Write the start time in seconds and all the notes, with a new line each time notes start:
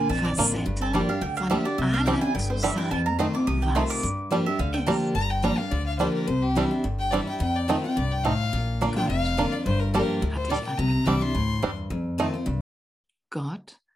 0.09 A#1 F2 A5
0.25 D5
0.37 A1 D3 A#3 D4 F4
0.53 D4 F4
0.66 G1 G2
0.81 A4
0.93 F3 G3 A#3 D4 G4 D5
1.09 D4 G4 F5
1.21 D2 D3 G5
1.37 F5
1.50 F3 G3 A#3 D4 G4 E5
1.65 D4 G4 D5
1.78 C2 C3 E5
1.93 F5
2.06 E3 G3 C4 D4 E4 G5
2.21 D4 E4 G#5
2.34 G1 G2 G5
2.50 C5
2.62 E3 G3 C4 D4 E4 E5
2.78 D4 E4 G5
2.91 F2 A5
3.06 A#5
3.19 D#3 A3 C4 D#4 F4 C6
3.34 C4 F4 D6
3.47 C2 C3 D#6
3.62 G5
3.75 D#3 A3 C4 D#4 F4 C6
3.90 D6
4.03 G2
4.31 F3 G3 A#3 D4 G4
4.46 D4 G4 E5
4.59 D2 D3 F5
4.74 G5
4.86 F3 G3 A#3 D4 G4 A#5
5.15 G1 G2 A#5
5.30 G5
5.42 F3 G3 A#3 D4 G4 A#5
5.58 D4 G4 F5
5.71 D2 D3 D5
5.86 F5
5.99 F3 G3 A#3 D4 G4 C5
6.14 A#4
6.27 C2 C3 C5
6.43 G4
6.55 E3 G3 C4 D4 E4
6.71 D4 E4
6.84 G1 G2
6.99 G5
7.12 E3 G3 C4 D4 E4 D5
7.27 D4 E4 G5
7.40 F2 G5
7.56 D5
7.68 D#3 A3 C4 D#4 F4 G5
7.83 C4 F4 G5
7.97 C2 G2 D5
8.11 G5
8.24 A2 A3 C4 D#4 F5
8.53 A#1 A#2
8.81 D3 A#3 D4 F4
8.96 D4 F4 G5
9.09 F1 F2 F5
9.37 D3 A#3 D4 F4
9.52 D4 F4 D5
9.65 G1 G2 C5
9.80 A#4
9.93 F3 G3 A#3 D4 G4 A#4
10.22 D2 A2
10.37 C5
10.50 A#2 G3 D4 D5
10.65 G5
10.78 C2 C3 A#5
11.06 C2 E3 G3 C4 D4 E4 D6
11.21 D4 E4 C6
11.34 D2 A2
11.62 E2 G2 G3 C4 D4
11.90 F2
12.18 D#3 A3 C4 D#4 F4
12.34 C4 F4
12.46 C2 G2